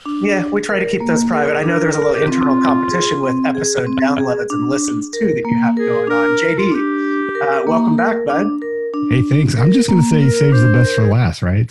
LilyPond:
<<
  \new Staff \with { instrumentName = "Clarinet" } { \time 7/8 \key bes \mixolydian \tempo 4 = 94 r2 aes'8 bes'8. g'16 | f'2 r4. | r2 aes'8 bes'8. f'16 | g'2 r4. |
r2 bes'8 c''8. aes'16 | }
  \new Staff \with { instrumentName = "Vibraphone" } { \time 7/8 \key bes \mixolydian d'4 bes'8 bes8 bes'8 d'8 bes'8 | c'4 aes'8 c'8 aes'8 c'8 aes'8 | d'4 bes'8 bes8 bes'8 d'8 bes'8 | d'4 bes'8 bes8 bes'8 d'8 bes'8 |
d'4 bes'8 bes8 bes'8 d'8 bes'8 | }
>>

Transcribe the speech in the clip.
Yeah, we try to keep those private. I know there's a little internal competition with episode downloads and listens too that you have going on. JD, uh, welcome back, bud. Hey, thanks. I'm just going to say he saves the best for last, right?